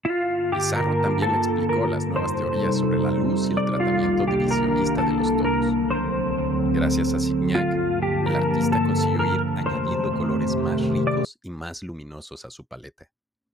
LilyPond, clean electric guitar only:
\new Staff \with { instrumentName = "Clean electric guitar" } { \time 4/4 \key g \minor \tempo 4 = 128 f'4 g'8 bes'4 a'4 bes'8 | r8 c''2. d''8 | f'4 g'8 bes'4 a'4 bes'8 | r8 c''4. r2 |
f'4 g'8 bes'4 a'4 bes'8 | r8 c''2. d''8 | }